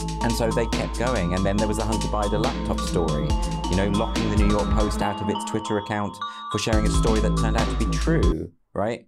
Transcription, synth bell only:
0, 0, Header, 1, 2, 480
1, 0, Start_track
1, 0, Tempo, 428571
1, 1775, Time_signature, 4, 2, 24, 8
1, 9321, End_track
2, 0, Start_track
2, 0, Title_t, "Synth bell"
2, 0, Program_c, 0, 98
2, 0, Note_on_c, 0, 81, 91
2, 235, Note_on_c, 0, 82, 96
2, 245, Note_off_c, 0, 81, 0
2, 571, Note_on_c, 0, 84, 100
2, 584, Note_off_c, 0, 82, 0
2, 1194, Note_on_c, 0, 86, 112
2, 1213, Note_off_c, 0, 84, 0
2, 1534, Note_on_c, 0, 84, 98
2, 1544, Note_off_c, 0, 86, 0
2, 1642, Note_off_c, 0, 84, 0
2, 1773, Note_on_c, 0, 81, 97
2, 2129, Note_off_c, 0, 81, 0
2, 2154, Note_on_c, 0, 82, 93
2, 2490, Note_on_c, 0, 84, 103
2, 2504, Note_off_c, 0, 82, 0
2, 3115, Note_on_c, 0, 86, 110
2, 3133, Note_off_c, 0, 84, 0
2, 3456, Note_on_c, 0, 84, 93
2, 3464, Note_off_c, 0, 86, 0
2, 3564, Note_off_c, 0, 84, 0
2, 3695, Note_on_c, 0, 81, 96
2, 4076, Note_on_c, 0, 82, 90
2, 4088, Note_off_c, 0, 81, 0
2, 4414, Note_on_c, 0, 84, 104
2, 4425, Note_off_c, 0, 82, 0
2, 4945, Note_on_c, 0, 88, 81
2, 4959, Note_off_c, 0, 84, 0
2, 5035, Note_on_c, 0, 86, 113
2, 5037, Note_off_c, 0, 88, 0
2, 5373, Note_on_c, 0, 84, 96
2, 5385, Note_off_c, 0, 86, 0
2, 5597, Note_off_c, 0, 84, 0
2, 5613, Note_on_c, 0, 81, 95
2, 5993, Note_on_c, 0, 82, 92
2, 6007, Note_off_c, 0, 81, 0
2, 6332, Note_on_c, 0, 84, 98
2, 6344, Note_off_c, 0, 82, 0
2, 6911, Note_off_c, 0, 84, 0
2, 6959, Note_on_c, 0, 86, 106
2, 7278, Note_off_c, 0, 86, 0
2, 7291, Note_on_c, 0, 86, 99
2, 7294, Note_on_c, 0, 84, 80
2, 7518, Note_off_c, 0, 84, 0
2, 7533, Note_on_c, 0, 88, 115
2, 7540, Note_off_c, 0, 86, 0
2, 7773, Note_on_c, 0, 84, 95
2, 7781, Note_off_c, 0, 88, 0
2, 8256, Note_on_c, 0, 86, 98
2, 8268, Note_off_c, 0, 84, 0
2, 8481, Note_off_c, 0, 86, 0
2, 8495, Note_on_c, 0, 86, 101
2, 9214, Note_on_c, 0, 84, 86
2, 9236, Note_off_c, 0, 86, 0
2, 9321, Note_off_c, 0, 84, 0
2, 9321, End_track
0, 0, End_of_file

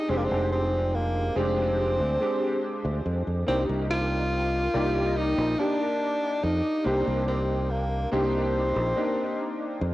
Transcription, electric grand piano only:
0, 0, Header, 1, 2, 480
1, 0, Start_track
1, 0, Tempo, 845070
1, 55, Time_signature, 4, 2, 24, 8
1, 5644, End_track
2, 0, Start_track
2, 0, Title_t, "Electric grand piano"
2, 0, Program_c, 0, 2
2, 0, Control_c, 0, 64, 127
2, 0, Note_on_c, 0, 56, 79
2, 0, Note_on_c, 0, 60, 74
2, 0, Note_on_c, 0, 62, 73
2, 0, Note_on_c, 0, 67, 86
2, 47, Note_off_c, 0, 56, 0
2, 47, Note_on_c, 0, 56, 82
2, 52, Note_off_c, 0, 60, 0
2, 52, Note_on_c, 0, 60, 75
2, 58, Note_off_c, 0, 62, 0
2, 58, Note_on_c, 0, 62, 74
2, 64, Note_off_c, 0, 67, 0
2, 64, Note_on_c, 0, 67, 92
2, 742, Note_off_c, 0, 56, 0
2, 745, Note_off_c, 0, 60, 0
2, 748, Note_off_c, 0, 62, 0
2, 751, Note_off_c, 0, 67, 0
2, 771, Note_on_c, 0, 56, 98
2, 774, Note_on_c, 0, 60, 90
2, 777, Note_on_c, 0, 62, 85
2, 780, Note_on_c, 0, 67, 103
2, 1225, Note_off_c, 0, 56, 0
2, 1226, Note_off_c, 0, 60, 0
2, 1228, Note_off_c, 0, 62, 0
2, 1229, Note_off_c, 0, 67, 0
2, 1251, Note_on_c, 0, 56, 78
2, 1255, Note_on_c, 0, 60, 70
2, 1258, Note_on_c, 0, 62, 71
2, 1260, Note_on_c, 0, 67, 88
2, 1372, Note_off_c, 0, 56, 0
2, 1373, Note_off_c, 0, 60, 0
2, 1375, Note_off_c, 0, 62, 0
2, 1376, Note_off_c, 0, 67, 0
2, 1968, Note_on_c, 0, 58, 80
2, 1973, Note_on_c, 0, 62, 74
2, 1979, Note_on_c, 0, 63, 76
2, 1983, Control_c, 0, 64, 0
2, 1985, Note_on_c, 0, 67, 89
2, 2067, Control_c, 0, 64, 127
2, 2663, Note_off_c, 0, 58, 0
2, 2665, Note_off_c, 0, 62, 0
2, 2668, Note_off_c, 0, 63, 0
2, 2671, Note_off_c, 0, 67, 0
2, 2690, Note_on_c, 0, 58, 96
2, 2694, Note_on_c, 0, 74, 86
2, 2696, Note_on_c, 0, 63, 90
2, 2699, Note_on_c, 0, 67, 106
2, 3144, Note_off_c, 0, 58, 0
2, 3146, Note_off_c, 0, 74, 0
2, 3147, Note_off_c, 0, 63, 0
2, 3148, Note_off_c, 0, 67, 0
2, 3171, Note_on_c, 0, 58, 81
2, 3173, Note_on_c, 0, 62, 74
2, 3177, Note_on_c, 0, 63, 72
2, 3180, Note_on_c, 0, 67, 85
2, 3292, Note_off_c, 0, 58, 0
2, 3293, Note_off_c, 0, 62, 0
2, 3295, Note_off_c, 0, 63, 0
2, 3296, Note_off_c, 0, 67, 0
2, 3886, Note_on_c, 0, 58, 83
2, 3892, Note_on_c, 0, 62, 78
2, 3897, Note_on_c, 0, 63, 75
2, 3903, Note_on_c, 0, 67, 89
2, 4582, Note_off_c, 0, 58, 0
2, 4585, Note_off_c, 0, 62, 0
2, 4587, Note_off_c, 0, 63, 0
2, 4591, Note_off_c, 0, 67, 0
2, 4609, Note_on_c, 0, 58, 92
2, 4612, Note_on_c, 0, 62, 85
2, 4615, Note_on_c, 0, 63, 84
2, 4618, Note_on_c, 0, 67, 105
2, 5064, Note_off_c, 0, 58, 0
2, 5065, Note_off_c, 0, 62, 0
2, 5066, Note_off_c, 0, 63, 0
2, 5068, Note_off_c, 0, 67, 0
2, 5090, Note_on_c, 0, 58, 81
2, 5093, Note_on_c, 0, 62, 72
2, 5096, Note_on_c, 0, 63, 71
2, 5099, Note_on_c, 0, 67, 86
2, 5211, Note_off_c, 0, 58, 0
2, 5212, Note_off_c, 0, 62, 0
2, 5214, Note_off_c, 0, 63, 0
2, 5215, Note_off_c, 0, 67, 0
2, 5644, End_track
0, 0, End_of_file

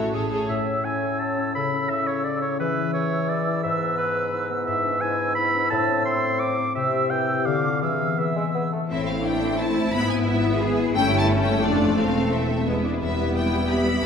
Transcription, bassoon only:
0, 0, Header, 1, 2, 480
1, 0, Start_track
1, 0, Key_signature, 3, "major"
1, 0, Tempo, 353357
1, 666, Time_signature, 3, 2, 24, 8
1, 2579, Tempo, 346620
1, 6417, Key_signature, 0, "minor"
1, 9779, Tempo, 360794
1, 12179, Tempo, 342857
1, 19388, End_track
2, 0, Start_track
2, 0, Title_t, "Bassoon"
2, 0, Program_c, 0, 70
2, 0, Note_on_c, 0, 57, 46
2, 156, Note_off_c, 0, 57, 0
2, 668, Note_on_c, 0, 45, 38
2, 2050, Note_off_c, 0, 45, 0
2, 2107, Note_on_c, 0, 49, 37
2, 3544, Note_on_c, 0, 52, 41
2, 3564, Note_off_c, 0, 49, 0
2, 4969, Note_off_c, 0, 52, 0
2, 4977, Note_on_c, 0, 44, 48
2, 7795, Note_off_c, 0, 44, 0
2, 7851, Note_on_c, 0, 45, 53
2, 9063, Note_off_c, 0, 45, 0
2, 9299, Note_on_c, 0, 48, 49
2, 9781, Note_on_c, 0, 52, 45
2, 9800, Note_off_c, 0, 48, 0
2, 10249, Note_on_c, 0, 50, 45
2, 10269, Note_off_c, 0, 52, 0
2, 10741, Note_on_c, 0, 52, 40
2, 10760, Note_off_c, 0, 50, 0
2, 11174, Note_off_c, 0, 52, 0
2, 11217, Note_on_c, 0, 52, 43
2, 11442, Note_off_c, 0, 52, 0
2, 11458, Note_on_c, 0, 56, 46
2, 11567, Note_off_c, 0, 56, 0
2, 11700, Note_on_c, 0, 59, 45
2, 11809, Note_off_c, 0, 59, 0
2, 11939, Note_on_c, 0, 57, 39
2, 12046, Note_off_c, 0, 57, 0
2, 19388, End_track
0, 0, End_of_file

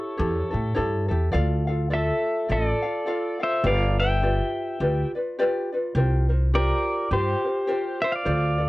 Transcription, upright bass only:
0, 0, Header, 1, 2, 480
1, 0, Start_track
1, 0, Tempo, 576369
1, 1123, Time_signature, 4, 2, 24, 8
1, 7236, End_track
2, 0, Start_track
2, 0, Title_t, "Upright bass"
2, 0, Program_c, 0, 32
2, 161, Note_on_c, 0, 40, 97
2, 343, Note_off_c, 0, 40, 0
2, 449, Note_on_c, 0, 45, 75
2, 627, Note_off_c, 0, 45, 0
2, 648, Note_on_c, 0, 43, 75
2, 896, Note_off_c, 0, 43, 0
2, 926, Note_on_c, 0, 40, 77
2, 1105, Note_off_c, 0, 40, 0
2, 1120, Note_on_c, 0, 38, 92
2, 1745, Note_off_c, 0, 38, 0
2, 2077, Note_on_c, 0, 33, 89
2, 2260, Note_off_c, 0, 33, 0
2, 3028, Note_on_c, 0, 31, 101
2, 3657, Note_off_c, 0, 31, 0
2, 3999, Note_on_c, 0, 38, 99
2, 4181, Note_off_c, 0, 38, 0
2, 4954, Note_on_c, 0, 36, 97
2, 5580, Note_off_c, 0, 36, 0
2, 5922, Note_on_c, 0, 43, 98
2, 6102, Note_off_c, 0, 43, 0
2, 6879, Note_on_c, 0, 38, 91
2, 7236, Note_off_c, 0, 38, 0
2, 7236, End_track
0, 0, End_of_file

